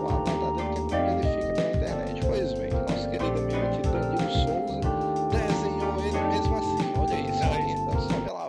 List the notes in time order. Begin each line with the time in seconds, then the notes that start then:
Already playing: D#2 A3 D4 F4 G4 A#5
0.08 A3 D4 F4, kick, closed hi-hat
0.12 G4
0.26 snare, closed hi-hat
0.58 A3 F4 G4 D5, closed hi-hat
0.76 closed hi-hat
0.89 F2 A3 C4 D#4 G4 D5 F5, closed hi-hat
0.93 G4
1.10 snare
1.22 D#5, kick, closed hi-hat
1.41 F1, closed hi-hat
1.55 snare, closed hi-hat
1.73 kick, closed hi-hat
1.87 G1 A#3 C4 F4 A4 D5, snare, closed hi-hat
2.07 closed hi-hat
2.22 G1 C5, kick, closed hi-hat
2.40 closed hi-hat
2.56 closed hi-hat
2.70 A#3 C4 F4, kick, closed hi-hat
2.75 A#4
2.88 D5, snare, closed hi-hat
3.19 A#1 A3 C4 D4 G4 C5, closed hi-hat
3.37 closed hi-hat
3.50 A3 D4 G4 C5, closed hi-hat
3.72 snare
3.84 A#1 C4 D4 A4, kick, closed hi-hat
3.94 A#4
4.02 closed hi-hat
4.13 G5, closed hi-hat
4.18 C2 F5, snare
4.34 C2, kick, closed hi-hat
4.47 snare, closed hi-hat
4.67 D2, closed hi-hat
4.82 D#2 A3 D4 F4 G4 G5, kick, closed hi-hat
5.01 closed hi-hat
5.16 closed hi-hat
5.30 A3 D4, kick, closed hi-hat
5.34 F4 G4
5.42 G4
5.48 A#5, snare, closed hi-hat
5.80 A3 F4 G4 D5, closed hi-hat
5.98 closed hi-hat
6.11 F2 A3 D4 D#4 G4 D5, closed hi-hat
6.16 A5
6.32 snare
6.45 kick, closed hi-hat
6.63 F1, closed hi-hat
6.77 G5, snare, closed hi-hat
6.94 kick, closed hi-hat
7.08 A3, snare, closed hi-hat
7.12 G1 C4 F4 A4
7.17 A#3
7.27 closed hi-hat
7.42 G1, kick, closed hi-hat
7.46 A5
7.61 closed hi-hat
7.76 closed hi-hat
7.91 A#3 C4 F4, kick, closed hi-hat
7.95 A#4 A#5
8.08 snare, closed hi-hat